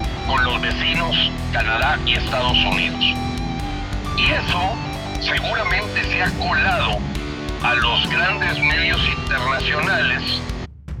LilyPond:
<<
  \new Staff \with { instrumentName = "Lead electric guitar" } { \time 4/4 \key e \minor \tempo 4 = 135 e''16 g''16 e''16 g''16 e''2 r4 | r4 <e'' a''>8 <d'' g''>8 <b' e''>8 g''4.~ | g''8 r8 d'''8 b''16 a''16 b''16 ais''16 a''16 g''16 e''16 g''16 e''8 | b'2 r2 |
r4 d'''8 b''16 a''16 b''16 a''16 a''16 a''16 e''16 a''16 e''8 | g'2 r2 | }
  \new Staff \with { instrumentName = "Distorted electric guitar" } { \clef bass \time 4/4 \key e \minor <e, b, e>1 | <e, b, e>1 | <g, d g>1 | <g, d g>1 |
<d a d'>1 | <e, b, e>1 | }
  \new Staff \with { instrumentName = "Overdriven electric guitar" } { \clef bass \time 4/4 \key e \minor <e, b, e>1 | <e, b, e>1 | <g, d g>1 | <g, d g>1 |
<d a d'>1 | <e, b, e>1 | }
  \new Staff \with { instrumentName = "Fingered electric bass" } { \clef bass \time 4/4 \key e \minor e,,8 e,,8 e,,8 e,,8 e,,8 e,,8 e,,8 e,8 | e,,8 e,,8 e,,8 e,,8 e,,8 e,,8 e,,8 a,,8 | g,,8 g,,8 g,,8 g,,8 g,,8 g,,8 g,,8 g,8 | g,,8 g,,8 g,,8 g,,8 g,,8 g,,8 g,,8 cis,8 |
d,8 d,8 d,8 d,8 d,8 d,8 d,8 d,8 | e,,8 e,,8 e,,8 e,,8 e,,8 e,,8 e,,8 e,,8 | }
  \new DrumStaff \with { instrumentName = "Drums" } \drummode { \time 4/4 <cymc bd>8. bd16 cymc8 bd8 <cymc sn>16 sn8. cymc8 bd8 | <cymc bd>8. bd16 cymc8 bd8 <cymc sn>4 cymc8 bd8 | <cymc bd>8. bd16 cymc8 bd8 <cymc sn>16 sn8. cymc8 bd8 | <cymc bd>8. bd16 cymc8 bd8 <cymc sn>4 cymc8 bd8 |
<cymc bd>8. bd16 cymc8 bd8 <cymc sn>16 sn8. cymc8 bd8 | <cymc bd>8. bd16 cymc8 bd8 <cymc sn>4 cymc8 bd8 | }
>>